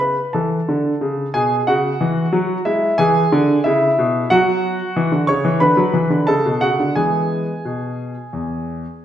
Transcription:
grand piano
Already playing: C#3
0.00 B4 B5
0.33 E3 A4 A5
0.69 D3
1.01 C#3
1.34 B2 G#4 G#5
1.67 C#3 F#4 F#5
2.01 E3
2.33 F#3
2.65 G#3 E4 E5
2.98 E3 G#4 G#5
3.32 D3
3.64 C#3 E4 E5
3.98 B2
4.30 F#3 F#4 F#5
4.96 E3
5.12 D3
5.27 C#3 C#5 C#6
5.45 E3
5.60 D3 B4 B5
5.77 F#3
5.94 E3
6.10 D3
6.27 C#3 A4 A5
6.46 B2
6.61 C#3 F#4 F#5
6.80 D3
6.96 E3 G#3 B3 G#4 G#5
7.65 B2
8.33 E2

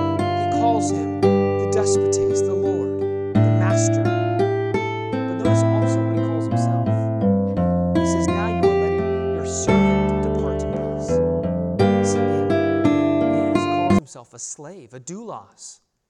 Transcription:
steel-string acoustic guitar
Already playing: G2 D3 A#3 E4
0.19 F4
0.54 D4
0.89 G4
1.23 G2 G4
1.95 D4
2.30 D4
2.65 D4
3.01 G4
3.35 A2 D4
3.70 E4
4.05 F4
4.39 G4
4.74 A4
5.13 C4
5.45 A2 E4
5.82 C4
6.17 C4
6.51 A#2
6.86 A2
7.21 G2
7.57 F2
7.95 E4
8.28 F4
8.63 G4
8.98 A3
9.67 D2 D3 G3 A3 A4
10.39 A3
10.73 D2
11.08 E2
11.43 F2
11.79 G2 D3 A#3 D4 G4
12.15 A#3
12.50 E4
12.84 D3 D4
13.21 A#3
13.55 F4
13.90 G2 F4

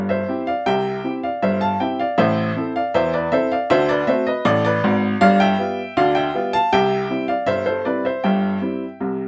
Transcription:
upright piano
Already playing: G1 G2
0.09 C5 E5
0.28 C4 E4 G4
0.47 D5 F5
0.66 C2 C3 E5 G5
1.04 C4 E4 G4
1.23 D5 F5
1.42 G1 G2 C5 E5
1.61 F5 A5
1.80 C4 E4 G4 E5 G5
1.99 D5 F5
2.18 A1 A2 C5 E5
2.56 C4 E4 A4
2.76 D5 F5
2.94 E2 E3 C5 E5
3.14 B4 D5
3.32 C4 E4 A4 C5 E5
3.52 D5 F5
3.70 D2 D3 C5 E5
3.89 B4 D5
4.07 A3 C4 F#4 C5 E5
4.27 B4 D#5
4.45 A1 A2 A4 D5
4.65 B4 D5
4.84 G#1 G#2
5.21 G1 G2 D5 F5
5.40 E5 G5
5.59 G3 B3 F4
5.97 D2 D3 D5 F5
6.15 E5 G5
6.35 G3 B3 F4
6.53 F5 A5
6.72 C2 C3 E5 G5
7.10 G3 C4 E4
7.28 D5 F5
7.46 G1 G2 C5 E5
7.66 A4 C5
7.85 G3 C4 E4 B4 D5
8.05 C5 E5
8.24 G1 G2 E5 G5
8.62 G3 C4 E4
9.01 C2 C3

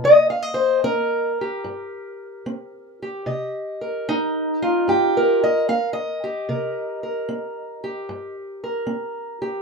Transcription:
steel-string acoustic guitar
Already playing: A#3
0.04 C3 D#5
0.30 F5
0.43 D#5
0.54 C5
0.84 C4 A#4
1.41 G4
1.64 G2
2.46 C4
3.02 G4
3.26 C3 D#5
3.81 A#4
4.09 D#4
4.62 F4
4.88 G2 G4
5.17 A#4
5.44 D#5
5.68 C4 F5
5.93 D#5
6.24 G4
6.49 C3 A#4
7.03 A#4
7.29 C4
7.84 G4
8.09 G2
8.64 A#4
8.87 C4
9.42 G4

